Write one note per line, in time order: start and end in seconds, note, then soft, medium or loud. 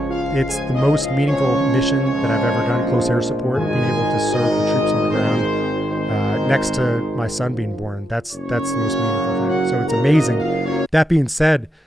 0.00 2.77 C#2 medium
0.00 0.46 F3 loud
0.00 0.45 G#3 loud
0.10 0.46 F4 loud
0.10 0.46 F5 loud
0.49 1.24 F3 medium
0.49 1.23 G#3 medium
0.49 0.61 G#4 loud
0.49 0.61 G#5 loud
0.75 0.99 D#4 loud
0.75 0.99 D#5 loud
1.01 1.14 F4 medium
1.01 1.27 F5 loud
1.26 2.00 F3 loud
1.26 1.99 G#3 medium
1.26 2.00 C#4 loud
1.26 2.00 C#5 loud
2.02 3.52 F3 loud
2.02 3.52 G#3 loud
2.02 3.15 C#4 loud
2.02 3.15 C#5 loud
2.81 3.53 A#1 loud
3.57 7.95 G#1 loud
3.57 4.68 G#2 loud
3.57 4.30 D#3 loud
3.57 4.29 G#3 loud
3.57 4.29 G#4 loud
3.57 4.29 G#5 loud
4.31 5.06 D#3 loud
4.31 5.06 G#3 loud
4.31 5.08 D#4 loud
4.31 5.07 D#5 loud
5.10 5.72 D#3 loud
5.10 5.72 G#3 loud
5.10 5.87 C4 loud
5.10 5.86 C5 loud
5.89 7.47 D#3 loud
5.89 7.94 G#3 loud
5.89 7.48 C4 loud
5.89 7.47 C5 loud
7.51 7.99 F3 medium
8.32 10.86 F#1 loud
8.32 9.85 F#3 loud
8.32 9.85 A#3 loud
8.32 9.46 C#4 loud
8.32 9.46 C#5 loud
9.49 9.86 F#4 loud
9.49 9.86 F#5 loud
9.88 10.63 F#3 loud
9.88 10.63 A#3 medium
9.88 10.15 A#4 loud
9.88 10.00 A#5 loud
10.13 10.39 D#4 loud
10.13 10.25 D#5 loud
10.39 10.65 F4 medium
10.39 10.64 F5 loud
10.66 10.86 F#3 loud
10.66 10.86 A#3 loud
10.66 10.86 C#4 loud
10.66 10.86 C#5 loud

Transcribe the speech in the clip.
it's the most meaningful mission that I've ever done. Close air support, being able to serve the troops on the ground. Uh, next to my son being born, that's that's the most meaningful thing. So it's amazing. That being said,